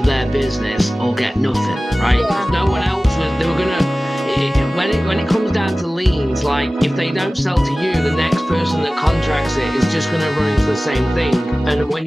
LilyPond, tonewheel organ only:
\new Staff \with { instrumentName = "Tonewheel organ" } { \time 4/4 \key gis \minor \tempo 4 = 80 <b dis' fis' cis''>4. r8 <b dis' fis' ais'>4. r8 | <b dis' e' gis'>4. r8 <b dis' e' gis'>4. r8 | <b dis' e' gis'>4. r8 <b dis' e' gis'>4. r8 | <b dis' fis' ais'>4. r8 <b dis' fis' ais'>4. r8 | }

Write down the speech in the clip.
their business or get nothing right? Yeah, no one yeah. else was they were gonna it, when it when it comes down to liens like if they don't sell to you the next person that contracts it is just gonna run into the same thing. And when